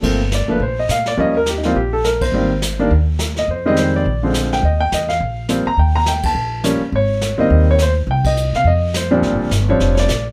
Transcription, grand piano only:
X:1
M:4/4
L:1/16
Q:"Swing" 1/4=209
K:Eblyd
V:1 name="Grand piano"
z4 d2 _c2 =c2 e2 f2 d2 | e2 B2 (3G2 E2 F2 G2 A2 B2 c2- | c8 z6 e2 | c2 e2 c2 d6 z2 g2 |
e2 g2 e2 f6 z2 b2 | g2 b2 g2 a6 z4 | _d6 e4 d2 c2 z2 | g2 e4 f2 e4 c3 z |
z6 _d4 [d=d]4 z2 |]
V:2 name="Grand piano" clef=bass
[F,A,B,C]2 z4 [F,A,B,D]2 z8 | [F,G,B,_D]2 z4 [F,G,B,C]2 z8 | [E,G,B,C]2 z4 [E,G,B,D]2 z8 | z2 [E,G,_A,C]6 z2 [D,F,A,C]6 |
z12 [F,G,B,C]2 z2 | z12 [F,G,B,_D]2 z2 | z6 [E,G,B,C]6 z4 | z12 z2 [B,,F,G,CD]2- |
[B,,F,G,CD]4 z2 [F,G,CD]6 z4 |]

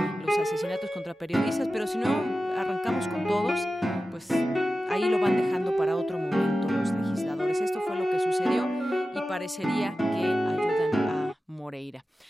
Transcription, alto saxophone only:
X:1
M:4/4
L:1/8
Q:"Swing" 1/4=169
K:Amix
V:1 name="Alto saxophone"
z ^G A c2 z3 | [K:A] E F2 G F4 | =F ^D G F3 z2 | E F2 G F3 =G- |
=G E F G3 z2 | E F2 G F4 | D C F D3 z2 | E F2 G A F2 G |]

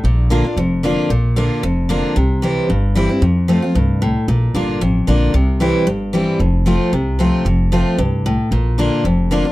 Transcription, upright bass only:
X:1
M:4/4
L:1/8
Q:"Swing" 1/4=227
K:F
V:1 name="Upright bass" clef=bass
B,,,4 F,,,4 | B,,,4 F,,,4 | C,,4 G,,,4 | F,,4 C,,4 |
B,,,2 G,,,2 A,,,2 B,,,2 | C,,4 G,,,4 | F,,,4 C,,4 | F,,,4 C,,4 |
B,,,4 F,,,4 |]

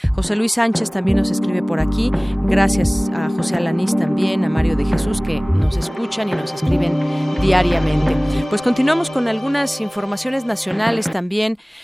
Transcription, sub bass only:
X:1
M:4/4
L:1/16
Q:"Swing 16ths" 1/4=86
K:Gm
V:1 name="Sub bass" clef=bass
G,,, z8 z G,,,6 | G,,, z8 z G,,,3 D,,,2 G,, | G,,, z8 z G,,,6 | z16 |]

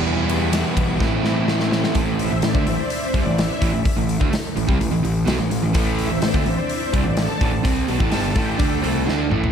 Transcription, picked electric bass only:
X:1
M:4/4
L:1/16
Q:1/4=126
K:Am
V:1 name="Picked electric bass" clef=bass
E,,6 B,,,2 A,,,2 A,,,6 | A,,,3 A,,, A,,, D,, A,,, z3 C,, A,,,2 z A,,, A,,, | z A,,,2 D,, z2 A,,, C,, A,,, A,,, A,,,2 B,,, A,,, A,,, A,,, | A,,,3 A,,, A,,, D,, A,,, z3 C,, A,,,2 z A,,, A,,, |
C,,2 B,,, A,,, G,,,2 A,,,2 D,,2 C,,2 D,,2 A,,,2 |]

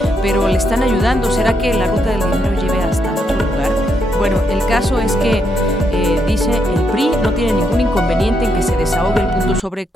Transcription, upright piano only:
X:1
M:4/4
L:1/16
Q:1/4=125
K:Edor
V:1 name="Upright piano"
E G B E E G B F F G B E z E B E | C A c C C A c E E A c C C C c C | D A B D D A B G G A B D D D B D | D A B D D A B F F A B D D D B D |
E B f e G E F F B G f e f f F F |]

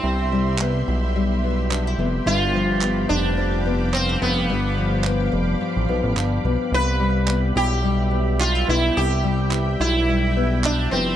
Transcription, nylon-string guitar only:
X:1
M:4/4
L:1/16
Q:"Swing 16ths" 1/4=108
K:C
V:1 name="Nylon-string guitar"
[G,E]2 G,2 B,2 E2 G,2 B,2 D E B,2 | G,,2 F,2 B,2 D2 F,2 B,2 C D B,2 | G,,2 F,2 B,2 D2 F,2 B,2 D2 B,2 | z2 G,2 B,2 E2 G,2 B,2 D E B,2- |
B,2 G,2 B,2 E2 G,2 B,2 E2 B,2 |]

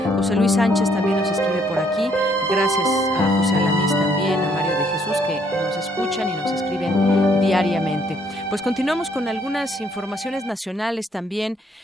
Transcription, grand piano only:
X:1
M:3/4
L:1/8
Q:1/4=49
K:G
V:1 name="Grand piano"
(3G,, G, _E (3G c _e (3c G C | (3G,, D, D (3F c d (3c F C | [G,,G,B,DGd]6 |]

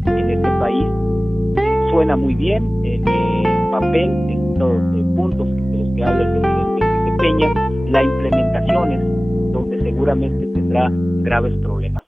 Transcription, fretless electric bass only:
X:1
M:4/4
L:1/16
Q:"Swing 16ths" 1/4=80
K:F
V:1 name="Fretless electric bass" clef=bass
F,,,3 z A,,,4 C,,4 A,,,4 | B,,,3 z D,,4 F,,4 C,,4 | F,,,3 z A,,,4 C,,4 A,,,2 B,,,2- | B,,,3 z _D,,3 z F,,4 G,,,4 |]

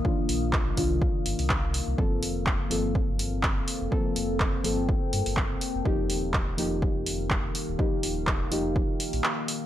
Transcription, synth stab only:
X:1
M:4/4
L:1/8
Q:"Swing 16ths" 1/4=124
K:Fmix
V:1 name="Synth stab"
[E,B,DF]3 [E,B,DF]4- [E,B,DF] | [F,B,CA]3 [F,B,CA]4- [F,B,CA] | [F,B,CA]3 [F,B,CA]4 z | [F,B,EG]3 [F,B,EG]4- [F,B,EG] |
[F,B,EG]3 [F,B,EG]4- [F,B,EG] |]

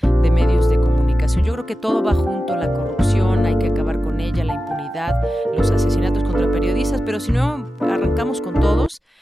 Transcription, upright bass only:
X:1
M:4/4
L:1/16
Q:"Swing 16ths" 1/4=81
K:Gm
V:1 name="Upright bass" clef=bass
B,,,6- B,,, D,, z3 E,, z2 C,, z | G,,,6- G,,, A,,, z3 B,,, z2 G,,,2- | G,,,6- G,,, =B,,, z3 D,, z2 C,,2 |]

